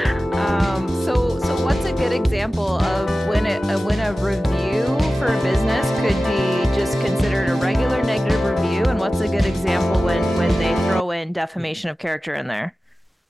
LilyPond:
<<
  \new Staff \with { instrumentName = "String section" } { \time 4/4 \key c \major \tempo 4 = 109 r1 | r1 | <a g' c''>1~ | <a g' c''>2.~ <a g' c''>8 r8 |
r4. <a f' d''>2~ <a f' d''>8 | }
  \new Staff \with { instrumentName = "Tine electric piano" } { \time 4/4 \key c \major << { r2. <b' e''>16 <g' c''>16 <e' a'>16 <c' f'>16~ | <c' f'>16 r2 r16 g''8 e''8 d''8 | r1 | r2. c''16 e''8. |
r1 | } \\ { <f c' e' g' a'>8 <f c' e' g' a'>4.~ <f c' e' g' a'>16 r16 <f c' e' g' a'>4. | r4 <e e' g' b' d''>8 <e e' g' b' d''>8 <g d' f' a' b'>4.~ <g d' f' a' b'>16 r16 | <c c' e' a' cis'' d''>4~ <c c' e' a' cis'' d''>16 r16 <c c' e' a' d''>8. <c c' e' a' d''>4 <c c' e' a' d''>8.~ | <c c' e' a' d''>4 r4 <c c' e' a' c'' d''>4 <c c' e' a' d''>8 <f c' e' g' gis' a'>8~ |
<f c' e' g' gis' a'>4~ <f c' e' g' gis' a'>16 r16 <f c' e' g' a'>8. <f c' e' g' gis' a'>4 <f c' e' g' a'>8. | } >> }
  \new Staff \with { instrumentName = "French horn section" } { \time 4/4 \key c \major <f e' a'>1 | <e d' g'>2 <g f' a' b'>2 | <c a e''>1~ | <c a e''>2.~ <c a e''>8 <f a'>8~ |
<f a'>1 | }
  \new Staff \with { instrumentName = "Fingered electric bass" } { \clef bass \time 4/4 \key c \major f,,8 f,16 f,16 c,8 f,8 f,,8 f,16 f,16 f,,8 f,8 | e,,8 e,16 e,16 b,,8 e,8 g,8 g,8 a,,8 b,,8 | c,8 c16 c16 c,8 c16 c16 c,8 c16 c16 c,8 c8 | c,8 c16 c16 c,8 c16 c16 c,8 c16 c16 c,8 f,8~ |
f,8 f,16 f,16 f,,8 f,16 f,16 f,,8 f,16 f,16 f,,8 f,8 | }
  \new DrumStaff \with { instrumentName = "Drums" } \drummode { \time 4/4 <hh bd>16 hh16 hho16 hh16 <hh bd sn>16 hh16 hho16 hh16 <hh bd>16 hh16 hho16 hh16 <hh bd sn>16 hh16 hho16 hh16 | <hh bd>16 hh16 hho16 hh16 <hh bd sn>16 hh16 hho16 hh16 <hh bd>16 hh16 hho16 hh16 <hh bd sn>16 hh16 hho16 hh16 | <hh bd>16 hh16 hho16 hh16 <hh bd sn>16 hh16 hho16 hh16 <hh bd>16 hh16 hho16 hh16 <hh bd sn>16 hh16 hho16 hh16 | <hh bd>16 hh16 hho16 hh16 <hh bd sn>16 hh16 hho16 hh16 <hh bd>16 hh16 hho16 hh16 <hh bd sn>16 hh16 hho16 hh16 |
<hh bd>16 hh16 hho16 hh16 <hh bd sn>16 hh16 hho16 hh16 <hh bd>16 hh16 hho16 hh16 <hh bd sn>16 hh16 hho16 hh16 | }
>>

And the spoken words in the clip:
Um, so so what's a good example of when it uh, when a review for a business could be just considered a regular negative review and what's a good example when when they throw in defamation of character in there?